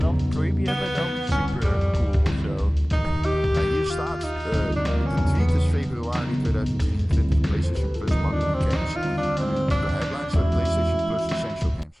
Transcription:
0.00 0.58 E2 loud
0.00 1.05 C#3 loud
0.00 1.05 F#3 loud
0.00 1.05 B3 medium
0.00 1.06 D#4 loud
0.00 kick medium
0.00 closed hi-hat medium
0.19 closed hi-hat soft
0.33 closed hi-hat medium
0.66 1.27 B3 loud
0.66 closed hi-hat medium
0.86 closed hi-hat soft
0.95 snare loud
0.95 closed hi-hat medium
1.17 closed hi-hat soft
1.27 1.54 D3 medium
1.27 1.54 G3 medium
1.27 1.55 C4 medium
1.27 1.55 E4 medium
1.27 kick medium
1.27 closed hi-hat medium
1.31 1.45 C#4 loud
1.48 closed hi-hat medium
1.62 1.91 F2 loud
1.62 2.23 G3 medium
1.62 kick medium
1.62 closed hi-hat medium
1.81 closed hi-hat soft
1.94 2.23 D2 medium
1.94 kick medium
1.94 closed hi-hat medium
2.13 kick medium
2.13 closed hi-hat soft
2.26 2.56 E2 medium
2.26 2.51 D3 medium
2.26 2.51 G3 medium
2.26 2.52 C4 medium
2.26 2.52 E4 medium
2.26 snare loud
2.26 closed hi-hat medium
2.58 2.88 D2 loud
2.58 closed hi-hat medium
2.77 closed hi-hat soft
2.90 4.16 D#2 loud
2.90 3.27 D#4 loud
2.90 kick loud
2.90 closed hi-hat medium
3.23 3.92 G4 loud
3.23 closed hi-hat medium
3.44 kick loud
3.44 closed hi-hat soft
3.55 snare loud
3.55 closed hi-hat medium
3.75 closed hi-hat soft
3.86 closed hi-hat medium
3.90 4.25 F4 medium
4.07 closed hi-hat medium
4.21 4.74 D#4 loud
4.21 closed hi-hat medium
4.40 closed hi-hat soft
4.52 4.99 D2 medium
4.52 5.17 D3 medium
4.52 5.17 G3 medium
4.52 5.17 C4 medium
4.52 4.61 D#4 medium
4.52 kick medium
4.52 closed hi-hat loud
4.60 5.21 F4 medium
4.72 4.89 D4 medium
4.72 closed hi-hat medium
4.85 5.07 A#3 medium
4.85 snare loud
4.85 closed hi-hat medium
5.06 5.38 C#4 medium
5.16 5.75 E2 loud
5.16 5.97 C#3 medium
5.16 5.97 F#3 medium
5.16 5.98 B3 medium
5.16 5.26 D4 medium
5.16 kick loud
5.16 closed hi-hat medium
5.25 6.01 D#4 medium
5.35 5.68 B3 medium
5.35 closed hi-hat medium
5.49 closed hi-hat medium
5.68 snare soft
5.68 closed hi-hat soft
5.83 closed hi-hat medium
6.03 closed hi-hat soft
6.13 6.78 C#3 medium
6.13 6.79 F#3 medium
6.13 6.79 B3 medium
6.13 6.79 D#4 loud
6.13 snare loud
6.13 closed hi-hat medium
6.34 closed hi-hat soft
6.45 kick medium
6.45 closed hi-hat medium
6.66 closed hi-hat medium
6.79 7.08 F2 loud
6.79 kick medium
6.79 closed hi-hat medium
6.99 closed hi-hat soft
7.10 7.39 D2 medium
7.10 7.58 D3 medium
7.10 7.59 G3 medium
7.10 7.59 C4 medium
7.10 7.44 E4 medium
7.10 kick loud
7.10 closed hi-hat loud
7.32 kick medium
7.32 closed hi-hat medium
7.44 7.72 E2 medium
7.44 7.62 F4 medium
7.44 7.62 A4 medium
7.44 snare loud
7.44 closed hi-hat medium
7.64 7.75 A4 soft
7.64 7.75 C5 medium
7.75 8.04 D2 medium
7.75 7.94 G4 medium
7.75 7.94 B4 medium
7.75 closed hi-hat medium
7.94 8.07 F4 medium
7.94 8.26 A4 medium
7.94 closed hi-hat medium
8.06 10.17 D#2 medium
8.06 8.55 D3 medium
8.06 8.55 G3 soft
8.06 8.56 C4 medium
8.06 8.56 F4 medium
8.06 kick loud
8.06 closed hi-hat medium
8.11 8.34 D#4 loud
8.33 8.56 D4 medium
8.41 closed hi-hat medium
8.54 8.77 C4 medium
8.60 kick medium
8.60 closed hi-hat medium
8.70 snare loud
8.70 closed hi-hat medium
8.76 8.98 D#4 medium
8.92 closed hi-hat soft
8.96 9.16 F4 loud
9.03 9.95 D3 medium
9.03 9.96 G3 medium
9.03 9.96 C4 medium
9.03 9.97 F4 medium
9.03 closed hi-hat medium
9.18 9.40 D4 medium
9.23 closed hi-hat medium
9.37 9.70 C4 loud
9.37 closed hi-hat loud
9.57 closed hi-hat soft
9.69 10.30 D4 loud
9.69 kick loud
9.69 closed hi-hat medium
9.89 closed hi-hat medium
10.01 snare loud
10.01 closed hi-hat medium
10.32 10.91 E2 loud
10.32 11.37 E3 medium
10.32 11.38 G#3 medium
10.32 11.38 C#4 medium
10.32 11.83 E4 loud
10.32 11.39 F#4 loud
10.32 kick loud
10.32 closed hi-hat medium
10.52 closed hi-hat medium
10.65 closed hi-hat medium
10.99 closed hi-hat medium
11.19 closed hi-hat medium
11.29 snare loud
11.29 closed hi-hat medium
11.50 closed hi-hat soft
11.61 kick medium
11.61 closed hi-hat medium

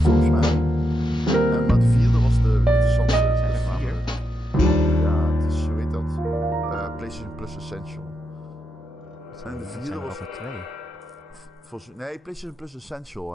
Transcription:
0.00 1.65 D#2 medium
0.00 1.34 A#4 medium
0.05 4.58 D3 soft
0.05 4.58 F3 soft
0.05 1.25 G3 soft
0.05 1.26 A#3 medium
0.43 brush sweep soft
0.43 snare soft
0.43 hi-hat pedal soft
1.26 4.58 G3 soft
1.26 4.58 A#3 soft
1.26 4.59 C4 medium
1.26 snare soft
1.34 2.61 A#4 medium
1.69 4.54 A#1 medium
1.69 brush sweep soft
2.67 3.08 D5 medium
3.08 brush sweep soft
3.08 snare soft
3.08 hi-hat pedal soft
3.13 3.72 D#5 medium
4.07 snare soft
4.54 8.97 D#2 medium
4.54 9.00 D#3 medium
4.59 8.98 D#2 medium
4.59 9.03 F3 medium
4.59 9.05 G3 medium
4.59 kick soft
4.59 crash soft
4.65 9.08 D4 medium
5.67 cymbal swell soft
6.18 10.57 F4 soft
6.25 10.64 A#4 soft
6.33 10.72 D5 soft
6.42 10.81 F5 soft
6.52 10.91 A#5 soft
6.63 11.02 D6 soft
6.74 11.13 F6 soft

